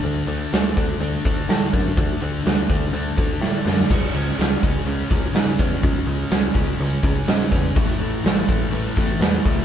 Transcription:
<<
  \new Staff \with { instrumentName = "Distorted electric guitar" } { \clef bass \time 4/4 \key d \lydian \tempo 4 = 124 <d a d'>8 <d a d'>8 <d a d'>8 <d a d'>8 <d a d'>8 <d a d'>8 <d a d'>8 <d a d'>8 | <d a d'>8 <d a d'>8 <d a d'>8 <d a d'>8 <d a d'>8 <d a d'>8 <d a d'>8 <d a d'>8 | <cis gis cis'>8 <cis gis cis'>8 <cis gis cis'>8 <cis gis cis'>8 <cis gis cis'>8 <cis gis cis'>8 <cis gis cis'>8 <cis gis cis'>8 | <cis gis cis'>8 <cis gis cis'>8 <cis gis cis'>8 <cis gis cis'>8 <cis gis cis'>8 <cis gis cis'>8 <cis gis cis'>8 <cis gis cis'>8 |
<a, e a>8 <a, e a>8 <a, e a>8 <a, e a>8 <a, e a>8 <a, e a>8 <a, e a>8 <a, e a>8 | }
  \new Staff \with { instrumentName = "Picked electric bass" } { \clef bass \time 4/4 \key d \lydian d,8 d,8 d,8 d,8 d,8 d,8 a,8 fis,8 | d,8 d,8 d,8 d,8 d,8 d,8 a,8 fis,8 | cis,8 cis,8 cis,8 cis,8 cis,8 cis,8 gis,8 e,8 | cis,8 cis,8 cis,8 cis,8 cis,8 cis,8 gis,8 e,8 |
a,,8 a,,8 a,,8 a,,8 a,,8 a,,8 e,8 cis,8 | }
  \new DrumStaff \with { instrumentName = "Drums" } \drummode { \time 4/4 hho8 hho8 <hho sn>8 <hho bd>8 hho8 <hho bd>8 <hho sn>8 <hho bd>8 | <hho bd>8 hho8 <hho sn>8 <hho bd>8 hho8 <hho bd>8 sn8 sn16 sn16 | <cymc bd>8 hho16 sn16 <hho sn>8 <hho bd>8 hho8 <hho bd>8 <hho sn>8 <hho bd sn>8 | <hho bd>8 hho8 <hho sn>8 <hho bd>8 hho8 <hho bd>8 <hho sn>8 <hho bd sn>8 |
<hho bd>8 hho8 <hho sn>8 <hho bd>8 hho8 <hho bd>8 <hho sn>8 <hho bd>8 | }
>>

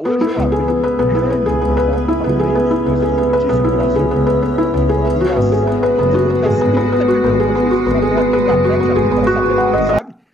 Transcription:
<<
  \new Staff \with { instrumentName = "Ambient pad" } { \time 4/4 \key cis \minor \tempo 4 = 96 << { <cis' e''>1~ | <cis' e''>1 | <gis b'>1~ | <gis b'>1 | } \\ { b'1 | cis''1 | fis'1~ | fis'1 | } >> }
  \new Staff \with { instrumentName = "Felt piano" } { \time 4/4 \key cis \minor b16 e'16 b16 gis'16 b16 b'16 b16 e'16 b16 gis'16 b16 b'16 b16 e'16 b16 gis'16 | b16 e'16 b16 gis'16 b16 b'16 b16 e'16 b16 gis'16 b16 b'16 b16 e'16 b16 gis'16 | b16 fis'16 b16 gis'16 b16 b'16 b16 fis'16 b16 gis'16 b16 b'16 b16 fis'16 b16 gis'16 | b16 fis'16 b16 gis'16 b16 b'16 b16 fis'16 b16 gis'16 b16 fis'16 b16 fis''16 dis''16 dis''16 | }
  \new Staff \with { instrumentName = "Double bass section" } { \clef bass \time 4/4 \key cis \minor r8 cis,16 r8. b,,16 r8 cis,16 cis,16 r8. cis,16 r16 | r8 cis,16 r8. b,,16 r8 cis,16 cis,16 r8. cis,16 r16 | r8 gis,,16 r8. fis,,16 r8 gis,,16 gis,,16 r8. gis,,16 r16 | r8 gis,,16 r8. fis,,16 r8 gis,,16 gis,,16 r8. gis,,16 r16 | }
>>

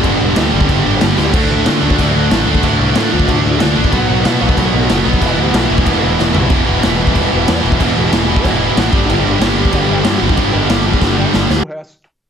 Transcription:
<<
  \new Staff \with { instrumentName = "Distorted electric guitar" } { \clef bass \time 4/4 \key e \minor \tempo 4 = 186 <g, d g b d'>2.~ <g, d g b d'>8 <g, d g b d'>8 | <d fis a d'>2.~ <d fis a d'>8 <d fis a d'>8 | <d fis a d'>2.~ <d fis a d'>8 <d fis a d'>8 | <b, fis b dis'>2.~ <b, fis b dis'>8 <b, fis b dis'>8 |
<e g b e'>2.~ <e g b e'>8 <e g b e'>8 | <e g b e'>1 | <e g b e'>2.~ <e g b e'>8 <g, d g b d'>8~ | <g, d g b d'>2.~ <g, d g b d'>8 <g, d g b d'>8~ |
<g, d g b d'>2.~ <g, d g b d'>8 r8 | }
  \new Staff \with { instrumentName = "Distorted electric guitar" } { \clef bass \time 4/4 \key e \minor <g, d g>4 <g, d g>8 <g, d g>8 <g, d g>4 <g, d g>8 <g, d g>8 | <d a d'>4 <d a d'>8 <d a d'>8 <d a d'>4 <d a d'>8 <d a d'>8 | <d a d'>4 <d a d'>8 <d a d'>8 <d a d'>4 <d a d'>8 <d a d'>8 | <b, fis b>4 <b, fis b>8 <b, fis b>8 <b, fis b>4 <b, fis b>8 <b, fis b>8 |
<e, b, e>4 <e, b, e>8 <e, b, e>8 <e, b, e>4 <e, b, e>8 <e, b, e>8 | <e, b, e>8 <e, b, e>8 <e, b, e>8 <e, b, e>8 <e, b, e>8 <e, b, e>8 <e, b, e>8 <e, b, e>8 | <e, b, e>8 <e, b, e>8 <e, b, e>8 <e, b, e>8 <e, b, e>8 <e, b, e>8 <e, b, e>8 <g, d g>8 | <g, d g>8 <g, d g>8 <g, d g>8 <g, d g>8 <g, d g>8 <g, d g>8 <g, d g>8 <g, d g>8 |
<g, d g>8 <g, d g>8 <g, d g>8 <g, d g>8 <g, d g>8 <g, d g>8 <g, d g>8 <g, d g>8 | }
  \new Staff \with { instrumentName = "Distorted electric guitar" } { \clef bass \time 4/4 \key e \minor <g, d g>4 <g, d g>8 <g, d g>8 <g, d g>4 <g, d g>8 <g, d g>8 | <d a d'>4 <d a d'>8 <d a d'>8 <d a d'>4 <d a d'>8 <d a d'>8 | <d a d'>4 <d a d'>8 <d a d'>8 <d a d'>4 <d a d'>8 <d a d'>8 | <b, fis b>4 <b, fis b>8 <b, fis b>8 <b, fis b>4 <b, fis b>8 <b, fis b>8 |
<e, b, e>4 <e, b, e>8 <e, b, e>8 <e, b, e>4 <e, b, e>8 <e, b, e>8 | <e, b, e>8 <e, b, e>8 <e, b, e>8 <e, b, e>8 <e, b, e>8 <e, b, e>8 <e, b, e>8 <e, b, e>8 | <e, b, e>8 <e, b, e>8 <e, b, e>8 <e, b, e>8 <e, b, e>8 <e, b, e>8 <e, b, e>8 <g, d g>8 | <g, d g>8 <g, d g>8 <g, d g>8 <g, d g>8 <g, d g>8 <g, d g>8 <g, d g>8 <g, d g>8 |
<g, d g>8 <g, d g>8 <g, d g>8 <g, d g>8 <g, d g>8 <g, d g>8 <g, d g>8 <g, d g>8 | }
  \new Staff \with { instrumentName = "Picked electric bass" } { \clef bass \time 4/4 \key e \minor g,,8 e,,8 d,8 g,,8 g,,8 g,,8 g,,8 d,8 | d,8 d,8 d8 d,8 d,8 d,8 a,,8 d,8 | d,8 c,8 a,8 d,8 d,8 d,8 d,8 a,,8 | b,,8 b,,8 b,8 b,,8 b,,8 b,,8 fis,,8 b,,8 |
e,,8 d,8 b,,8 e,,8 e,,8 e,,8 e,,8 b,,8 | e,,8 e,,8 e,,4 e,,8 e,,8 e,8 e,,8 | e,,8 e,,8 e,,4 e,,4 a,,8 g,,8 | g,,8 g,,8 g,,4 g,,8 g,,8 g,8 g,,8 |
g,,8 g,,8 g,,4 g,,4 g,,8 d,8 | }
  \new DrumStaff \with { instrumentName = "Drums" } \drummode { \time 4/4 <cymc bd>4 <cymc sn>8. bd16 <cymc bd>4 <cymc sn>8 sn8 | <cymc bd>4 <cymc sn>8. bd16 <cymc bd>4 <cymc sn>8. bd16 | <cymc bd>4 <cymc sn>8. bd16 <cymc bd>4 <cymc sn>8. bd16 | <cymc bd>4 <cymc sn>8. bd16 <cymc bd>4 <cymc sn>8. bd16 |
<cymc bd>4 <cymc sn>8. bd16 <cymc bd>4 sn8 tomfh8 | <cymc bd>4 <cymc sn>8. bd16 <cymc bd>4 <cymc sn>8. bd16 | <cymc bd>4 <cymc sn>8. bd16 <cymc bd>4 <cymc sn>8 bd8 | cymc4 <cymc sn>8. bd16 <cymc bd>4 <cymc sn>8. bd16 |
<cymc bd>4 <cymc sn>8. bd16 <bd sn>4 sn8 sn8 | }
>>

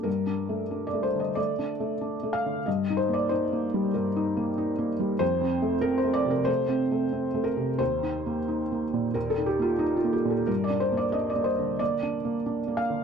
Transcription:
<<
  \new Staff \with { instrumentName = "Felt piano" } { \time 4/4 \key g \minor \tempo 4 = 92 bes'4~ bes'16 d''16 c''16 ees''16 d''4. f''8 | ees''8 c''16 d''16 c''4 bes'4. r8 | c''4 bes'16 c''16 d''16 bes'16 c''4. bes'8 | c''2 bes'16 a'16 g'16 f'16 ees'16 f'16 g'16 a'16 |
bes'16 d''16 c''16 d''16 ees''16 d''16 c''8 d''4. f''8 | }
  \new Staff \with { instrumentName = "Felt piano" } { \time 4/4 \key g \minor \tuplet 3/2 { g,8 d'8 a8 d'8 a8 d8 a8 d'8 a8 d'8 a8 d8 } | \tuplet 3/2 { g,8 ees'8 bes8 ees'8 bes8 g8 g,8 ees'8 bes8 ees'8 bes8 g8 } | \tuplet 3/2 { f,8 c'8 a8 c'8 a8 c8 a8 c'8 a8 c'8 a8 c8 } | \tuplet 3/2 { ees,8 ees'8 bes8 ees'8 bes8 bes,8 ees,8 ees'8 bes8~ bes8 bes8 bes,8 } |
\tuplet 3/2 { g,8 d'8 bes8 d'8 bes8 d8 bes8 d'8 bes8 d'8 bes8 d8 } | }
>>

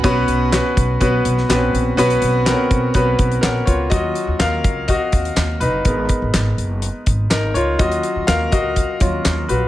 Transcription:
<<
  \new Staff \with { instrumentName = "Grand piano" } { \time 4/4 \key ces \lydian \tempo 4 = 124 << { <b cis' fis' b'>8. r16 <b cis' fis' b'>8. r16 <b cis' fis' b'>8. r16 <b c' cis' fis' b'>8. r16 | <b cis' fis' b'>8. r16 <b c' cis' fis' bes'>8. r16 <b cis' fis' b'>8. r16 <cis' bes' fis''>8 <f' cis''>8 | <ges' ees''>4 <bes' f''>4 <ges' ees''>4. <ees' ces''>8~ | <ees' ces''>4. r4. <ees' bes'>8 <f' des''>8 |
<ges' ees''>4 <bes' f''>8 <ges' ees''>2 <ges' ces''>8 | } \\ { r1 | r1 | <ges des' f'>1 | <aes ces' bes'>8 r2. r8 |
<ges des' f'>4. r4 <ges des' f'>8 r4 | } >> }
  \new Staff \with { instrumentName = "Upright bass" } { \clef bass \time 4/4 \key ces \lydian b,,8 b,,8. r16 b,,8 b,,8 b,,8 bes,,8 bes,,8 | b,,8 b,,8. r16 b,,8 b,,8 b,,8 bes,,8 cis,8 | ees,8 r16 ees,16 ees,8 des,8. r16 ees,8 ees,8 ges,,8 | aes,,8 r16 aes,,16 aes,,8 ges,,8. r16 aes,,8 aes,,8 des,8 |
ees,8 r16 ees,16 ees,8 des,8. r16 ees,8 ees,8 bes,,8 | }
  \new DrumStaff \with { instrumentName = "Drums" } \drummode { \time 4/4 <hh bd>8 hh8 <hc hh sn>8 <hh bd>8 <hh bd>8 hh16 sn16 <hc hh sn>8 hh8 | hh16 hh16 hh8 <hc hh sn>8 <hh bd>8 <hh bd>8 <hh bd>16 hh16 <hc hh sn>8 <hh bd>8 | <hh bd>8 hh8 <hc hh sn>8 <hh bd>8 <hh bd>8 <hh bd>16 hh16 <hc hh sn>8 hh8 | <hh bd>8 <hh bd>8 <hc hh sn>8 hh8 hh8 <hh bd>8 <hc hh sn>8 hh8 |
<hh bd>16 hh16 hh8 <hc hh sn>8 <hh bd>8 <hh bd>8 <hh bd>8 <hc hh sn>8 hh8 | }
>>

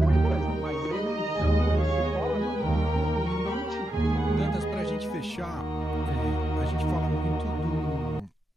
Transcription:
<<
  \new Staff \with { instrumentName = "Violin section" } { \time 3/4 \key ees \minor \tempo 4 = 135 g''4. des'''8 ces'''8 bes''8 | aes''8 ges''8 f''8 ees''4 aes''8 | g''4. des'''8 ces'''8 bes''8 | aes''8 ges''8 f''8 ees''4 aes''8 |
ees''2.~ | ees''2. | }
  \new Staff \with { instrumentName = "Violin section" } { \time 3/4 \key ees \minor g'4 bes'4 ees''4~ | ees''4 des''4 ces''4 | bes'2 g'4 | aes'2 ces''8 r8 |
<ges' bes'>2.~ | <ges' bes'>2. | }
  \new Staff \with { instrumentName = "Viola section" } { \clef bass \time 3/4 \key ees \minor << { ees'2. | aes'2. | bes'2. | aes'2~ aes'8 r8 |
ees'2.~ | ees'2. | } \\ { des16 ees16 g16 bes16 g16 ees16 des16 ees16 g16 bes16 g16 ees16 | ees16 aes16 ces'16 aes16 ees16 aes16 ces'16 aes16 ees16 aes16 ces'16 aes16 | ees16 g16 bes16 des'16 bes16 g16 ees16 g16 bes16 des'16 bes16 g16 | ees16 aes16 ces'16 aes16 ees16 aes16 ces'16 aes16 ees16 aes16 ces'16 aes16 |
bes2.~ | bes2. | } >> }
  \new Staff \with { instrumentName = "Cello section" } { \clef bass \time 3/4 \key ees \minor ees,4 r2 | ees,4 r2 | ees,4 r2 | ees,4 r2 |
ees2.~ | ees2. | }
  \new Staff \with { instrumentName = "Double bass section" } { \clef bass \time 3/4 \key ees \minor ees,4 r2 | ees,4 r2 | ees,4 r2 | ees,4 r2 |
ees,2.~ | ees,2. | }
>>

